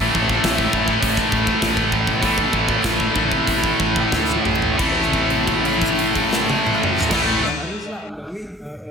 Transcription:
0.00 0.75 A2 medium
0.00 0.74 E3 medium
0.00 0.71 A3 loud
0.00 kick medium
0.15 0.37 A1 medium
0.15 kick medium
0.29 kick medium
0.44 0.66 A1 medium
0.44 kick medium
0.44 snare loud
0.44 open hi-hat medium
0.58 kick medium
0.72 0.95 A1 medium
0.72 2.21 A2 medium
0.72 2.23 E3 medium
0.72 2.25 A3 medium
0.72 kick medium
0.88 kick medium
1.02 1.24 A1 medium
1.02 kick medium
1.02 open hi-hat medium
1.17 kick medium
1.32 1.54 A1 medium
1.32 kick medium
1.47 kick medium
1.62 2.08 A1 medium
1.62 kick medium
1.62 snare loud
1.62 open hi-hat soft
1.77 kick medium
1.92 kick medium
2.07 kick medium
2.21 2.45 A1 medium
2.21 3.13 A2 medium
2.21 3.14 E3 loud
2.21 3.13 A3 loud
2.21 kick medium
2.21 open hi-hat soft
2.38 kick medium
2.53 2.76 A1 medium
2.53 kick medium
2.69 kick medium
2.84 3.07 A1 medium
2.84 kick medium
2.84 snare loud
2.84 open hi-hat medium
3.00 kick medium
3.14 3.39 A1 medium
3.14 4.76 A2 medium
3.14 4.78 E3 medium
3.14 4.76 A3 medium
3.14 kick medium
3.32 kick medium
3.47 3.71 A1 medium
3.47 kick medium
3.47 open hi-hat soft
3.64 kick medium
3.80 4.04 A1 medium
3.80 kick medium
3.96 kick medium
4.12 4.37 D2 medium
4.12 kick medium
4.12 snare medium
4.45 4.70 A1 medium
4.45 mid tom medium
4.62 floor tom medium
4.77 6.99 A1 medium
4.77 7.10 A2 medium
4.77 7.12 E3 medium
4.77 kick medium
4.77 crash medium
4.82 7.14 A3 medium
5.13 kick medium
5.13 crash soft
5.30 crash soft
5.47 kick medium
5.47 crash soft
5.65 crash soft
5.82 kick medium
5.82 crash soft
5.99 crash soft
6.15 kick medium
6.15 crash soft
6.33 snare medium
6.50 high tom medium
6.66 mid tom medium
6.83 mid tom medium
7.01 floor tom loud
7.10 7.39 A1 medium
7.10 7.41 A2 medium
7.10 7.42 E3 medium
7.10 7.43 A3 medium
7.10 kick loud
7.10 snare medium
7.10 crash loud

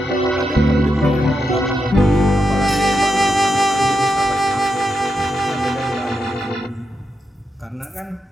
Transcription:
0.00 0.52 F#2 medium
0.00 1.91 C4 medium
0.00 1.91 E4 medium
0.00 1.92 F#4 medium
0.00 1.91 B4 medium
0.09 0.44 C4 medium
0.09 0.44 E4 medium
0.09 0.44 F#4 medium
0.09 0.44 D5 medium
0.55 1.92 D2 medium
0.55 0.90 C4 medium
0.55 0.84 C4 soft
0.55 0.90 E4 medium
0.55 0.90 F#4 medium
0.55 0.84 F#4 soft
0.55 0.83 B4 soft
0.55 0.90 B4 medium
1.01 1.30 D3 medium
1.01 1.36 C4 medium
1.01 1.30 C4 medium
1.01 1.36 E4 medium
1.01 1.36 F#4 medium
1.01 1.31 F#4 medium
1.01 1.31 B4 medium
1.01 1.37 D5 medium
1.01 1.23 B5 medium
1.24 1.46 A5 medium
1.48 1.84 C4 medium
1.48 1.84 E4 medium
1.48 1.84 F#4 medium
1.48 1.84 B4 medium
1.48 1.92 F#5 soft
1.92 6.67 G3 medium
1.92 6.66 B3 medium
1.92 6.65 D4 medium
1.92 6.66 F4 medium
1.92 6.65 A4 medium
1.96 6.67 G1 medium
1.96 6.72 B3 medium
1.96 6.68 G4 loud
1.96 6.67 A4 medium
1.96 6.69 B4 medium
2.01 6.75 F4 medium
2.01 6.79 A4 medium

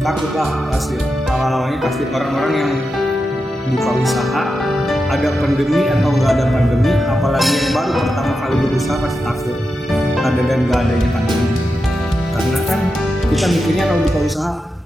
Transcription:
0.00 0.28 D2 medium
0.00 1.28 D3 medium
0.00 1.87 D3 medium
0.00 1.86 F#3 soft
0.00 1.86 A3 medium
0.00 0.99 D4 medium
0.00 1.28 D4 medium
0.00 1.27 F#4 medium
0.00 1.28 A4 medium
0.00 0.97 D5 medium
0.17 snare loud
0.17 closed hi-hat medium
0.44 0.68 D2 medium
0.44 closed hi-hat medium
0.72 0.95 D2 loud
0.72 kick medium
0.72 closed hi-hat medium
0.98 1.23 D2 medium
0.98 1.27 D4 medium
0.98 1.28 D5 medium
0.98 kick medium
0.98 closed hi-hat medium
1.26 1.80 C4 medium
1.26 1.85 C5 medium
1.26 kick loud
1.26 crash medium
1.82 4.05 E3 medium
1.82 2.38 G3 medium
1.82 4.04 G3 medium
1.82 2.36 B3 medium
1.82 4.02 E4 medium
1.82 4.05 E4 medium
1.82 4.02 F#4 medium
1.82 2.40 B4 medium
1.82 4.04 F#5 medium
2.38 2.92 G3 medium
2.38 2.92 G4 medium
2.94 3.75 G3 medium
2.94 3.74 G4 loud
3.77 4.05 A3 medium
3.77 4.04 A4 medium
4.05 4.58 G3 medium
4.05 6.26 G3 medium
4.05 6.25 A3 medium
4.05 6.25 B3 medium
4.05 6.27 D4 medium
4.05 4.59 G4 medium
4.05 6.27 A4 medium
4.05 6.26 B4 medium
4.60 4.88 G3 medium
4.60 4.87 G4 medium
4.88 5.69 D4 medium
4.88 5.71 D5 loud
5.72 6.25 D4 medium
5.72 6.24 D5 loud
6.29 8.49 C3 medium
6.29 6.66 C3 medium
6.29 8.49 A3 medium
6.29 6.66 A3 medium
6.29 6.67 B3 medium
6.29 6.81 E4 medium
6.29 6.80 E5 loud
6.84 7.37 D4 medium
6.84 7.42 D5 loud
7.39 7.92 C4 medium
7.39 7.97 C5 loud
7.95 8.22 B3 medium
7.95 8.24 B4 loud
8.24 8.50 D4 medium
8.24 9.31 D5 medium
8.51 10.72 D3 medium
8.51 8.88 F#3 medium
8.51 8.88 A3 medium
8.51 10.72 D4 medium
8.51 8.89 D4 medium
8.51 10.72 A4 medium
8.51 12.92 F#5 medium
9.89 10.15 F#3 medium
9.89 10.15 A3 soft
9.89 10.16 D4 medium
9.89 10.15 D5 medium
10.17 10.70 C4 medium
10.17 10.75 C5 medium
10.72 10.96 E2 loud
10.72 12.94 E3 medium
10.72 11.27 G3 medium
10.72 12.94 G3 medium
10.72 11.25 B3 medium
10.72 12.92 E4 medium
10.72 12.94 E4 medium
10.72 12.92 F#4 medium
10.72 11.30 B4 medium
10.72 kick loud
10.72 ride medium
11.00 11.24 E2 medium
11.00 kick medium
11.00 ride medium
11.27 11.51 E2 loud
11.27 11.81 G3 medium
11.27 11.82 G4 medium
11.27 snare loud
11.27 ride medium
11.27 tambourine medium
11.55 11.79 E2 loud
11.55 ride medium
11.84 12.07 E2 loud
11.84 12.37 G3 medium
11.84 12.38 G4 medium
11.84 kick loud
11.84 ride medium
12.12 12.35 E3 medium
12.12 kick loud
12.12 ride medium
12.39 12.62 E2 loud
12.39 12.66 G3 medium
12.39 12.66 G4 medium
12.39 snare loud
12.39 ride medium
12.39 tambourine loud
12.66 12.90 F#1 medium
12.66 12.94 A3 medium
12.66 12.97 A4 medium
12.66 ride medium
12.95 13.18 G1 loud
12.95 14.35 G3 medium
12.95 13.22 G3 medium
12.95 14.35 D4 medium
12.95 13.82 G4 loud
12.95 14.35 A4 medium
12.95 14.35 B4 medium
12.95 ride medium
13.22 13.46 G1 medium
13.22 14.03 G3 medium
13.22 14.03 A3 medium
13.22 14.03 B3 medium
13.22 kick medium
13.22 ride medium
13.51 13.74 G1 loud
13.51 snare loud
13.51 ride medium
13.51 tambourine medium
13.79 14.02 G1 loud
13.79 14.35 D4 medium
13.79 14.35 D5 loud
13.79 ride medium
14.07 14.30 G1 loud
14.07 kick loud
14.07 ride medium

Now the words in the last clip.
takut lah pasti lah. Awal-awalnya pasti orang-orang yang buka usaha ada pandemi atau nggak ada pandemi apalagi yang baru pertama kali berusaha pasti takut. Ada dan nggak adanya pandemi. Karena kan kita mikirnya kalau buka usaha